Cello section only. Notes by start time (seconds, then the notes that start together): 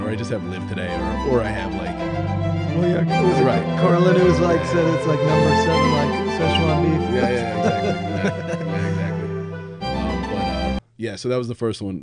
Already playing: B3
0.87 G3
1.01 A3
1.16 B3
1.30 A3
1.44 G3
1.57 A3
1.71 G3
1.85 F3
1.99 E3
2.13 F3
2.26 G3
2.40 E3
2.54 F3
2.68 D3
2.82 E3
3.09 G3
3.23 A3
3.37 G3
3.51 F3
3.64 E3
4.06 D3
4.20 C3
5.29 A3
5.70 C4
5.84 B3
5.98 A3
6.12 G3
6.26 A3
6.40 G3
6.68 F3
6.96 G3
7.38 F3
7.53 F3
8.10 E3
9.81 G3
9.95 A3
10.08 B3
10.23 A3
10.37 G3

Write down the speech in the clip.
Or I just have live today, or or I have like Oh yeah, it was Oh, right. Car- Carlin who was like Yeah, said yeah. it's like number seven, like Szechuan beef. yeah yeah, yeah exactly yeah yeah exactly. Um, but uh, yeah, so that was the first one.